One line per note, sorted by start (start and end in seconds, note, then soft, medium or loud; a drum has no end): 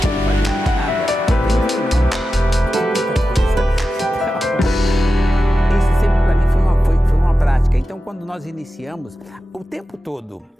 0.00 0.51 G1 medium
0.00 1.25 D3 medium
0.00 1.25 G3 medium
0.00 1.28 G3 medium
0.00 1.25 E4 medium
0.00 1.25 F#4 medium
0.00 kick medium
0.00 closed hi-hat medium
0.00 downlifter medium
0.04 1.29 D4 medium
0.04 1.28 E4 medium
0.04 1.29 F#4 medium
0.04 0.46 D5 medium
0.45 0.65 G5 medium
0.45 clap medium
0.45 closed hi-hat medium
0.66 0.86 F#5 medium
0.66 kick medium
0.66 closed hi-hat soft
0.88 1.07 E5 medium
1.08 1.48 D5 medium
1.08 closed hi-hat medium
1.28 1.60 A1 loud
1.28 4.59 C3 medium
1.28 4.57 A3 medium
1.28 4.58 A3 medium
1.28 4.58 C4 medium
1.28 4.58 E4 medium
1.28 4.59 G4 medium
1.28 4.59 B4 medium
1.28 3.76 B4 medium
1.28 kick loud
1.28 closed hi-hat medium
1.50 closed hi-hat soft
1.69 closed hi-hat medium
1.91 2.07 B1 medium
1.91 closed hi-hat medium
2.12 2.20 E1 soft
2.12 clap loud
2.12 closed hi-hat medium
2.33 2.65 E1 medium
2.33 closed hi-hat soft
2.52 closed hi-hat medium
2.73 2.94 F#4 medium
2.73 2.94 A4 medium
2.73 closed hi-hat soft
2.95 3.15 G4 medium
2.95 3.15 B4 medium
2.95 closed hi-hat medium
3.16 3.36 B4 medium
3.16 3.36 D5 medium
3.16 kick medium
3.16 closed hi-hat medium
3.36 3.84 D1 loud
3.36 3.57 A4 medium
3.36 3.56 C5 medium
3.36 kick medium
3.36 closed hi-hat medium
3.57 4.58 G4 medium
3.57 4.57 B4 medium
3.78 clap medium
3.78 closed hi-hat medium
3.99 4.20 G5 medium
3.99 closed hi-hat soft
4.21 4.40 E5 medium
4.41 4.81 C5 medium
4.41 closed hi-hat medium
4.59 7.79 E1 loud
4.59 7.78 E3 medium
4.59 7.76 G3 medium
4.59 7.78 G3 medium
4.59 7.78 D4 medium
4.59 7.79 E4 medium
4.59 7.78 F#4 medium
4.59 kick medium
4.59 crash medium
4.64 7.81 F#4 medium
4.64 7.83 B4 medium